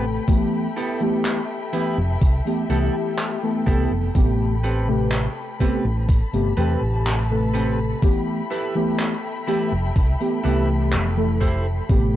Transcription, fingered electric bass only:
0, 0, Header, 1, 2, 480
1, 0, Start_track
1, 0, Tempo, 967742
1, 139, Time_signature, 4, 2, 24, 8
1, 6031, End_track
2, 0, Start_track
2, 0, Title_t, "Fingered electric bass"
2, 0, Program_c, 0, 33
2, 0, Note_on_c, 0, 33, 84
2, 88, Note_off_c, 0, 33, 0
2, 981, Note_on_c, 0, 29, 107
2, 1068, Note_off_c, 0, 29, 0
2, 1098, Note_on_c, 0, 36, 84
2, 1188, Note_off_c, 0, 36, 0
2, 1338, Note_on_c, 0, 36, 86
2, 1428, Note_off_c, 0, 36, 0
2, 1819, Note_on_c, 0, 36, 83
2, 1908, Note_off_c, 0, 36, 0
2, 1939, Note_on_c, 0, 29, 88
2, 2027, Note_off_c, 0, 29, 0
2, 2059, Note_on_c, 0, 33, 100
2, 2609, Note_off_c, 0, 33, 0
2, 2901, Note_on_c, 0, 33, 109
2, 3076, Note_off_c, 0, 33, 0
2, 3141, Note_on_c, 0, 31, 89
2, 3228, Note_off_c, 0, 31, 0
2, 3260, Note_on_c, 0, 40, 84
2, 3349, Note_off_c, 0, 40, 0
2, 3380, Note_on_c, 0, 33, 84
2, 3928, Note_off_c, 0, 33, 0
2, 4821, Note_on_c, 0, 29, 108
2, 4908, Note_off_c, 0, 29, 0
2, 4940, Note_on_c, 0, 36, 83
2, 5029, Note_off_c, 0, 36, 0
2, 5182, Note_on_c, 0, 36, 89
2, 5420, Note_on_c, 0, 29, 90
2, 5428, Note_off_c, 0, 36, 0
2, 5849, Note_off_c, 0, 29, 0
2, 5899, Note_on_c, 0, 33, 101
2, 6031, Note_off_c, 0, 33, 0
2, 6031, End_track
0, 0, End_of_file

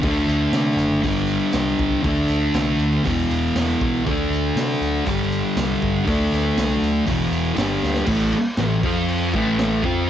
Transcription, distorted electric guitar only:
0, 0, Header, 1, 3, 480
1, 0, Start_track
1, 0, Tempo, 502934
1, 37, Time_signature, 4, 2, 24, 8
1, 9636, End_track
2, 0, Start_track
2, 0, Title_t, "Distorted electric guitar"
2, 0, Program_c, 0, 30
2, 14, Note_on_c, 0, 50, 94
2, 42, Note_on_c, 0, 57, 108
2, 70, Note_on_c, 0, 62, 109
2, 971, Note_off_c, 0, 50, 0
2, 971, Note_on_c, 0, 43, 86
2, 986, Note_off_c, 0, 57, 0
2, 997, Note_on_c, 0, 50, 94
2, 999, Note_off_c, 0, 62, 0
2, 1025, Note_on_c, 0, 55, 93
2, 1923, Note_off_c, 0, 50, 0
2, 1930, Note_off_c, 0, 43, 0
2, 1934, Note_on_c, 0, 50, 94
2, 1957, Note_off_c, 0, 55, 0
2, 1964, Note_on_c, 0, 57, 91
2, 1984, Note_on_c, 0, 62, 107
2, 2892, Note_off_c, 0, 50, 0
2, 2895, Note_on_c, 0, 40, 90
2, 2907, Note_off_c, 0, 57, 0
2, 2917, Note_off_c, 0, 62, 0
2, 2924, Note_on_c, 0, 47, 99
2, 2948, Note_on_c, 0, 52, 108
2, 3853, Note_off_c, 0, 40, 0
2, 3859, Note_off_c, 0, 47, 0
2, 3863, Note_on_c, 0, 50, 93
2, 3880, Note_off_c, 0, 52, 0
2, 3891, Note_on_c, 0, 57, 102
2, 3911, Note_on_c, 0, 62, 101
2, 4817, Note_off_c, 0, 50, 0
2, 4821, Note_on_c, 0, 43, 90
2, 4831, Note_off_c, 0, 57, 0
2, 4841, Note_off_c, 0, 62, 0
2, 4845, Note_on_c, 0, 50, 93
2, 4870, Note_on_c, 0, 55, 108
2, 5760, Note_off_c, 0, 50, 0
2, 5771, Note_on_c, 0, 50, 97
2, 5777, Note_off_c, 0, 43, 0
2, 5796, Note_off_c, 0, 55, 0
2, 5800, Note_on_c, 0, 57, 103
2, 5822, Note_on_c, 0, 62, 103
2, 6731, Note_off_c, 0, 50, 0
2, 6735, Note_on_c, 0, 40, 86
2, 6746, Note_off_c, 0, 57, 0
2, 6757, Note_off_c, 0, 62, 0
2, 6762, Note_on_c, 0, 47, 90
2, 6787, Note_on_c, 0, 52, 99
2, 7200, Note_off_c, 0, 40, 0
2, 7204, Note_on_c, 0, 43, 97
2, 7227, Note_off_c, 0, 47, 0
2, 7233, Note_on_c, 0, 50, 100
2, 7239, Note_off_c, 0, 52, 0
2, 7255, Note_on_c, 0, 55, 110
2, 7687, Note_off_c, 0, 43, 0
2, 7692, Note_off_c, 0, 50, 0
2, 7696, Note_on_c, 0, 45, 103
2, 7703, Note_off_c, 0, 55, 0
2, 7706, Note_on_c, 0, 52, 101
2, 7714, Note_on_c, 0, 57, 107
2, 7941, Note_off_c, 0, 45, 0
2, 7946, Note_off_c, 0, 52, 0
2, 7949, Note_off_c, 0, 57, 0
2, 8195, Note_on_c, 0, 45, 59
2, 8197, Note_on_c, 0, 52, 84
2, 8389, Note_off_c, 0, 45, 0
2, 8390, Note_off_c, 0, 52, 0
2, 8440, Note_on_c, 0, 53, 85
2, 8444, Note_on_c, 0, 60, 102
2, 8454, Note_on_c, 0, 65, 101
2, 8911, Note_off_c, 0, 53, 0
2, 8914, Note_off_c, 0, 60, 0
2, 8916, Note_on_c, 0, 45, 88
2, 8919, Note_off_c, 0, 65, 0
2, 8929, Note_on_c, 0, 52, 96
2, 8939, Note_on_c, 0, 57, 106
2, 9383, Note_off_c, 0, 45, 0
2, 9387, Note_on_c, 0, 53, 88
2, 9391, Note_off_c, 0, 52, 0
2, 9395, Note_on_c, 0, 60, 101
2, 9399, Note_off_c, 0, 57, 0
2, 9403, Note_on_c, 0, 65, 93
2, 9620, Note_off_c, 0, 53, 0
2, 9628, Note_off_c, 0, 60, 0
2, 9632, Note_off_c, 0, 65, 0
2, 9636, End_track
3, 0, Start_track
3, 0, Title_t, "Muted distorted electric guitar strokes"
3, 7954, Note_on_c, 9, 29, 64
3, 8049, Note_off_c, 9, 29, 0
3, 9636, End_track
0, 0, End_of_file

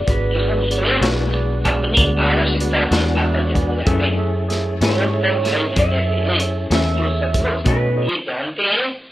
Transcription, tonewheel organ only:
0, 0, Header, 1, 2, 480
1, 0, Start_track
1, 0, Tempo, 631579
1, 58, Time_signature, 12, 3, 24, 8
1, 6150, End_track
2, 0, Start_track
2, 0, Title_t, "Tonewheel organ"
2, 0, Program_c, 0, 16
2, 52, Note_on_c, 0, 62, 55
2, 54, Note_on_c, 0, 59, 62
2, 56, Note_on_c, 0, 66, 60
2, 60, Note_on_c, 0, 56, 67
2, 2908, Note_off_c, 0, 62, 0
2, 2909, Note_off_c, 0, 59, 0
2, 2910, Note_off_c, 0, 66, 0
2, 2912, Note_off_c, 0, 56, 0
2, 2924, Note_on_c, 0, 65, 51
2, 2928, Note_on_c, 0, 62, 55
2, 2932, Note_on_c, 0, 69, 54
2, 2934, Note_on_c, 0, 58, 55
2, 3167, Note_off_c, 0, 69, 0
2, 3170, Note_on_c, 0, 64, 52
2, 3172, Note_off_c, 0, 65, 0
2, 3172, Note_on_c, 0, 61, 61
2, 3173, Note_on_c, 0, 68, 56
2, 3174, Note_off_c, 0, 62, 0
2, 3176, Note_on_c, 0, 69, 60
2, 3177, Note_off_c, 0, 58, 0
2, 5788, Note_off_c, 0, 64, 0
2, 5789, Note_off_c, 0, 61, 0
2, 5789, Note_off_c, 0, 68, 0
2, 5791, Note_off_c, 0, 69, 0
2, 5812, Note_on_c, 0, 57, 61
2, 5812, Note_on_c, 0, 63, 65
2, 5815, Note_on_c, 0, 66, 64
2, 5816, Note_on_c, 0, 61, 61
2, 6150, Note_off_c, 0, 57, 0
2, 6150, Note_off_c, 0, 61, 0
2, 6150, Note_off_c, 0, 63, 0
2, 6150, Note_off_c, 0, 66, 0
2, 6150, End_track
0, 0, End_of_file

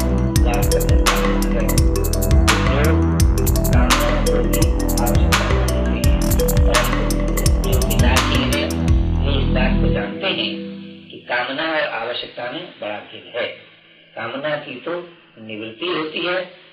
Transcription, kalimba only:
0, 0, Header, 1, 2, 480
1, 0, Start_track
1, 0, Key_signature, 1, "minor"
1, 0, Tempo, 355030
1, 488, Time_signature, 4, 2, 24, 8
1, 19777, End_track
2, 0, Start_track
2, 0, Title_t, "Kalimba"
2, 0, Program_c, 0, 108
2, 0, Note_on_c, 0, 76, 78
2, 220, Note_off_c, 0, 76, 0
2, 245, Note_on_c, 0, 64, 106
2, 475, Note_off_c, 0, 64, 0
2, 484, Note_on_c, 0, 62, 84
2, 625, Note_off_c, 0, 62, 0
2, 727, Note_on_c, 0, 64, 82
2, 944, Note_off_c, 0, 64, 0
2, 969, Note_on_c, 0, 71, 110
2, 1197, Note_off_c, 0, 71, 0
2, 1211, Note_on_c, 0, 62, 82
2, 1426, Note_off_c, 0, 62, 0
2, 1449, Note_on_c, 0, 64, 102
2, 1665, Note_off_c, 0, 64, 0
2, 1687, Note_on_c, 0, 62, 102
2, 1904, Note_off_c, 0, 62, 0
2, 1927, Note_on_c, 0, 64, 75
2, 2144, Note_off_c, 0, 64, 0
2, 2166, Note_on_c, 0, 64, 101
2, 2306, Note_off_c, 0, 64, 0
2, 2405, Note_on_c, 0, 64, 82
2, 2545, Note_off_c, 0, 64, 0
2, 2645, Note_on_c, 0, 67, 103
2, 2875, Note_off_c, 0, 67, 0
2, 2888, Note_on_c, 0, 76, 81
2, 3104, Note_off_c, 0, 76, 0
2, 3127, Note_on_c, 0, 64, 104
2, 3356, Note_off_c, 0, 64, 0
2, 3365, Note_on_c, 0, 62, 86
2, 3505, Note_off_c, 0, 62, 0
2, 3607, Note_on_c, 0, 76, 81
2, 3836, Note_off_c, 0, 76, 0
2, 3850, Note_on_c, 0, 64, 94
2, 4065, Note_off_c, 0, 64, 0
2, 4088, Note_on_c, 0, 64, 78
2, 4304, Note_off_c, 0, 64, 0
2, 4330, Note_on_c, 0, 64, 86
2, 4468, Note_off_c, 0, 64, 0
2, 4565, Note_on_c, 0, 67, 102
2, 4795, Note_off_c, 0, 67, 0
2, 4808, Note_on_c, 0, 76, 81
2, 5024, Note_off_c, 0, 76, 0
2, 5045, Note_on_c, 0, 59, 102
2, 5263, Note_off_c, 0, 59, 0
2, 5283, Note_on_c, 0, 62, 84
2, 5424, Note_off_c, 0, 62, 0
2, 5525, Note_on_c, 0, 64, 81
2, 5743, Note_off_c, 0, 64, 0
2, 5763, Note_on_c, 0, 71, 101
2, 5994, Note_off_c, 0, 71, 0
2, 6002, Note_on_c, 0, 62, 81
2, 6221, Note_off_c, 0, 62, 0
2, 6242, Note_on_c, 0, 64, 97
2, 6461, Note_off_c, 0, 64, 0
2, 6483, Note_on_c, 0, 62, 100
2, 6702, Note_off_c, 0, 62, 0
2, 6721, Note_on_c, 0, 64, 78
2, 6941, Note_off_c, 0, 64, 0
2, 6965, Note_on_c, 0, 64, 108
2, 7105, Note_off_c, 0, 64, 0
2, 7201, Note_on_c, 0, 64, 85
2, 7344, Note_off_c, 0, 64, 0
2, 7440, Note_on_c, 0, 67, 108
2, 7672, Note_off_c, 0, 67, 0
2, 7678, Note_on_c, 0, 76, 77
2, 7899, Note_off_c, 0, 76, 0
2, 7917, Note_on_c, 0, 59, 104
2, 8139, Note_off_c, 0, 59, 0
2, 8160, Note_on_c, 0, 62, 83
2, 8303, Note_off_c, 0, 62, 0
2, 8401, Note_on_c, 0, 64, 76
2, 8621, Note_off_c, 0, 64, 0
2, 8638, Note_on_c, 0, 71, 102
2, 8871, Note_off_c, 0, 71, 0
2, 8883, Note_on_c, 0, 62, 79
2, 9102, Note_off_c, 0, 62, 0
2, 9123, Note_on_c, 0, 64, 104
2, 9342, Note_off_c, 0, 64, 0
2, 9362, Note_on_c, 0, 62, 103
2, 9581, Note_off_c, 0, 62, 0
2, 9603, Note_on_c, 0, 64, 78
2, 9822, Note_off_c, 0, 64, 0
2, 9845, Note_on_c, 0, 64, 108
2, 9985, Note_off_c, 0, 64, 0
2, 10088, Note_on_c, 0, 64, 83
2, 10227, Note_off_c, 0, 64, 0
2, 10329, Note_on_c, 0, 67, 96
2, 10557, Note_off_c, 0, 67, 0
2, 10570, Note_on_c, 0, 76, 78
2, 10785, Note_off_c, 0, 76, 0
2, 10808, Note_on_c, 0, 59, 108
2, 11025, Note_off_c, 0, 59, 0
2, 11047, Note_on_c, 0, 62, 80
2, 11187, Note_off_c, 0, 62, 0
2, 11286, Note_on_c, 0, 59, 104
2, 11503, Note_off_c, 0, 59, 0
2, 11531, Note_on_c, 0, 64, 97
2, 11746, Note_off_c, 0, 64, 0
2, 11771, Note_on_c, 0, 64, 79
2, 11986, Note_off_c, 0, 64, 0
2, 12011, Note_on_c, 0, 64, 93
2, 12233, Note_off_c, 0, 64, 0
2, 19777, End_track
0, 0, End_of_file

